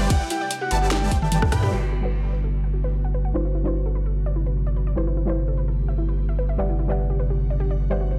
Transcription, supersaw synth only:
0.10 G3 G4 E5 F#5
0.71 G3 G4 B4 D5 E5 A5
1.11 G3 G4 B4 D5 E5 G5
1.52 G3 G4 B4 D5 E5 G5

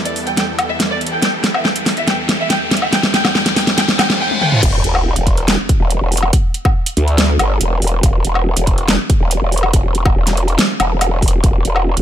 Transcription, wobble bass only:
4.63 E1
4.84 E1
5.16 E1
5.80 E1
6.01 E1
6.97 D2
7.39 G1
7.61 E1
7.82 E1
8.03 E1
8.25 E1
8.57 E1
9.20 E1
9.42 E1
9.73 E1
10.16 E1
10.80 E1
11.44 E1
11.65 E1
11.97 E1

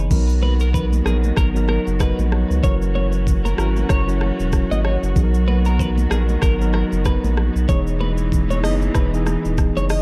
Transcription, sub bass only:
0.11 B1
1.05 A#1
1.37 G#1
1.87 F#1
2.19 A#1
2.50 C#2
2.64 F#1
3.58 G#1
3.90 F#1
4.40 E1
4.71 G#1
5.03 F#1
5.16 B1
6.11 A#1
6.43 G#1
6.92 F#1
7.24 A#1
7.55 B1
7.69 E1
8.63 F#1
8.95 E1
9.45 D#1
9.77 F#1

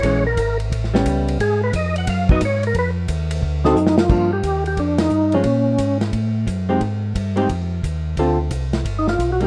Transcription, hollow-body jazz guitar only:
0.04 E3 G#3 C#4
0.94 G3 B3 C#4
2.30 F#3 B3 D#4
3.64 D3 C4 F#4 A4
4.09 F3 A#3 D4
5.34 F3 G#3 C#4
6.69 G#3 C4 D#4 G4
7.36 G#3 C4 D#4 G4
8.19 D3 C4 F4 A4
9.40 G3 A#3 D#4

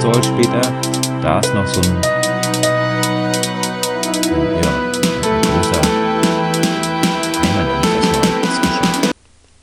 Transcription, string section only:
Already playing: C4 E4 G5
1.43 D#4
1.55 B4
2.15 F#5
4.63 E4
5.27 G5

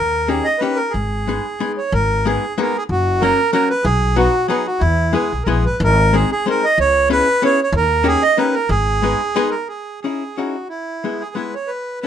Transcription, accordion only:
Already playing: A#4
0.28 G#4
0.44 D#5
0.58 B4
0.76 A#4
0.90 G#4
1.77 C#5
1.93 A#4
2.26 G#4
2.61 A#4
2.78 G#4
2.91 F#4
3.21 A#4
3.52 A#4
3.70 B4
3.84 G#4
4.17 F#4
4.48 G#4
4.67 F#4
4.79 E4
5.13 G#4
5.44 A#4
5.49 G#4
5.66 B4
5.84 A#4
6.15 G#4
6.32 G#4
6.50 A#4
6.65 D#5
6.80 C#5
7.12 B4
7.44 C#5
7.63 C#5
7.76 A#4
8.07 G#4
8.23 D#5
8.38 B4
8.54 A#4
8.70 G#4
9.50 A#4
9.68 G#4
10.01 G#4
10.37 F#4
10.69 E4
11.20 G#4
11.35 B4
11.54 C#5
11.67 B4
12.01 B4

